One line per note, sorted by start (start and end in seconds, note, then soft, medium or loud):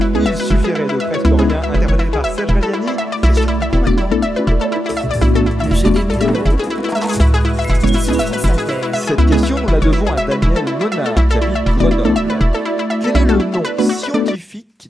0.00 0.16 F#1 medium
0.00 2.45 G#3 medium
0.00 10.38 E4 medium
0.00 0.09 E4 medium
0.00 2.45 F#4 medium
0.00 2.45 B4 loud
0.14 0.27 C#2 medium
0.14 0.25 G#3 medium
0.14 0.25 B3 medium
0.14 0.25 C#4 medium
0.14 0.25 E4 medium
0.14 0.18 G#4 medium
0.26 0.37 E1 medium
0.26 0.33 E5 loud
0.40 0.46 B4 medium
0.50 0.62 F#1 loud
0.50 0.58 E4 medium
0.64 0.68 G#4 medium
0.75 0.83 E4 medium
0.89 0.95 E4 medium
1.00 1.12 E5 medium
1.14 1.18 C#5 medium
1.25 1.72 C#2 loud
1.25 1.37 G#3 medium
1.25 1.37 B3 medium
1.25 1.37 C#4 medium
1.25 1.32 E4 loud
1.25 1.37 E4 medium
1.38 1.49 G#3 medium
1.38 1.49 B3 medium
1.38 1.49 C#4 medium
1.38 1.49 E4 loud
1.38 1.45 G#4 loud
1.50 1.57 E4 medium
1.63 1.70 E5 medium
1.74 1.86 F#1 medium
1.74 1.82 E4 medium
1.88 2.15 F#1 medium
1.88 1.94 C#5 medium
1.99 2.07 E4 medium
2.13 2.26 C#2 medium
2.13 2.17 G#4 medium
2.24 2.36 E1 medium
2.24 2.32 E5 loud
2.38 2.44 B4 medium
2.49 2.60 E1 loud
2.49 6.42 A3 medium
2.49 2.56 E4 medium
2.49 14.35 F#4 medium
2.49 6.42 D5 loud
2.63 2.66 A4 medium
2.73 2.81 E4 medium
2.87 2.93 E4 medium
2.98 3.10 E5 medium
3.12 3.16 D5 medium
3.23 3.70 B1 medium
3.23 3.31 E4 loud
3.37 3.43 A4 loud
3.48 3.56 E4 medium
3.62 3.68 E5 medium
3.73 3.85 E1 medium
3.73 3.80 E4 medium
3.86 4.13 E1 medium
3.86 3.97 A3 medium
3.86 3.97 B3 medium
3.86 3.97 D4 medium
3.86 3.97 F#4 medium
3.86 3.93 D5 medium
3.98 4.05 E4 medium
4.11 4.24 B1 medium
4.11 4.22 A3 medium
4.11 4.22 B3 medium
4.11 4.22 D4 medium
4.11 4.22 E4 medium
4.11 4.15 A4 medium
4.22 4.34 D1 medium
4.22 4.30 E5 loud
4.36 4.42 B4 medium
4.47 4.59 E1 loud
4.47 4.55 E4 medium
4.61 4.65 A4 medium
4.72 4.80 E4 medium
4.86 4.92 E4 medium
4.97 5.08 E5 medium
5.11 5.14 D5 medium
5.21 5.68 B1 loud
5.21 5.33 A3 medium
5.21 5.33 B3 medium
5.21 5.33 D4 medium
5.21 5.29 E4 loud
5.21 5.34 F#4 medium
5.35 5.45 A3 loud
5.35 5.46 B3 medium
5.35 5.46 D4 medium
5.35 5.46 F#4 loud
5.35 5.41 A4 loud
5.46 5.54 E4 medium
5.60 5.66 E5 medium
5.71 5.83 E1 medium
5.71 5.79 E4 medium
5.85 6.11 E1 medium
5.85 5.95 A3 loud
5.85 5.95 B3 medium
5.85 5.95 D4 medium
5.85 5.95 F#4 loud
5.85 5.91 D5 medium
5.96 6.04 E4 medium
6.10 6.22 B1 medium
6.10 6.13 A4 medium
6.20 6.32 D1 medium
6.20 6.34 A3 medium
6.20 6.34 B3 medium
6.20 6.34 D4 medium
6.20 6.34 A4 medium
6.20 6.28 E5 loud
6.35 6.41 B4 medium
6.45 6.57 F#1 loud
6.45 10.38 G#3 medium
6.45 6.53 E4 medium
6.45 10.38 B4 medium
6.59 6.63 G#4 medium
6.70 6.78 E4 medium
6.84 6.90 E4 medium
6.95 7.07 E5 medium
7.09 7.13 G#4 medium
7.20 7.67 C#2 loud
7.20 7.28 E4 loud
7.34 7.40 G#4 loud
7.45 7.52 E4 medium
7.59 7.65 E5 medium
7.69 7.81 F#1 medium
7.69 7.77 E4 medium
7.83 8.10 F#1 medium
7.83 7.93 G#3 medium
7.83 7.94 B3 medium
7.83 7.94 C#4 medium
7.83 7.94 E4 medium
7.83 7.89 C#5 medium
7.94 8.02 E4 medium
8.08 8.20 C#2 medium
8.08 8.18 G#3 medium
8.08 8.18 B3 medium
8.08 8.18 C#4 medium
8.08 8.19 E4 medium
8.08 8.12 G#4 medium
8.19 8.31 E1 medium
8.19 8.27 E5 loud
8.33 8.39 B4 medium
8.44 8.56 F#1 loud
8.44 8.52 E4 medium
8.58 8.61 G#4 medium
8.69 8.76 E4 medium
8.83 8.89 E4 medium
8.93 9.05 E5 medium
9.07 9.11 G#4 medium
9.18 9.65 C#2 medium
9.18 9.30 G#3 medium
9.18 9.30 B3 medium
9.18 9.30 C#4 medium
9.18 9.26 E4 loud
9.18 9.30 E4 medium
9.32 9.42 G#3 loud
9.32 9.42 B3 medium
9.32 9.42 C#4 medium
9.32 9.42 E4 loud
9.32 9.38 G#4 loud
9.43 9.51 E4 medium
9.57 9.63 E5 medium
9.68 9.80 F#1 medium
9.68 9.76 E4 medium
9.82 10.08 F#1 medium
9.82 9.88 C#5 medium
9.93 10.00 E4 medium
10.07 10.19 C#2 medium
10.07 10.10 G#4 medium
10.17 10.29 E1 medium
10.17 10.25 E5 loud
10.31 10.37 B4 medium
10.42 10.54 E1 loud
10.42 14.35 A3 medium
10.42 14.35 E4 medium
10.42 10.50 E4 medium
10.42 14.35 D5 medium
10.56 10.60 A4 medium
10.67 10.75 E4 medium
10.81 10.87 E4 medium
10.92 11.03 E5 medium
11.06 11.09 A4 medium
11.17 11.63 B1 medium
11.17 11.24 E4 loud
11.31 11.37 A4 loud
11.41 11.49 E4 medium
11.55 11.61 E5 medium
11.66 11.78 E1 medium
11.66 11.74 E4 medium
11.80 12.06 E1 medium
11.80 11.90 A3 medium
11.80 11.90 B3 medium
11.80 11.90 D4 medium
11.80 11.90 F#4 medium
11.80 11.86 D5 medium
11.91 11.99 E4 medium
12.05 12.17 B1 medium
12.05 12.15 A3 medium
12.05 12.15 B3 medium
12.05 12.15 D4 medium
12.05 12.15 E4 medium
12.05 12.09 A4 medium
12.16 12.27 D1 medium
12.16 12.23 E5 loud
12.30 12.36 B4 medium
12.40 12.52 E1 loud
12.40 12.48 E4 medium
12.54 12.58 A4 medium
12.65 12.73 E4 medium
12.79 12.85 E4 medium
12.90 13.02 E5 medium
13.04 13.08 A4 medium
13.15 13.40 B1 medium
13.15 13.27 A3 medium
13.15 13.27 B3 medium
13.15 13.27 D4 medium
13.15 13.23 E4 loud
13.15 13.27 F#4 medium
13.29 13.39 A3 loud
13.29 13.39 B3 medium
13.29 13.39 D4 medium
13.29 13.39 F#4 loud
13.29 13.35 A4 loud
13.40 13.47 E4 medium
13.54 13.60 E5 medium
13.65 13.69 B4 loud
13.78 13.89 A3 loud
13.78 13.89 B3 medium
13.78 13.89 D4 loud
13.78 13.89 F#4 loud
13.78 13.82 B4 medium
13.89 14.01 F#4 medium
14.03 14.07 B4 medium
14.14 14.27 A3 medium
14.14 14.27 B3 medium
14.14 14.27 D4 medium
14.14 14.27 A4 medium
14.14 14.26 D5 medium
14.28 14.32 D5 medium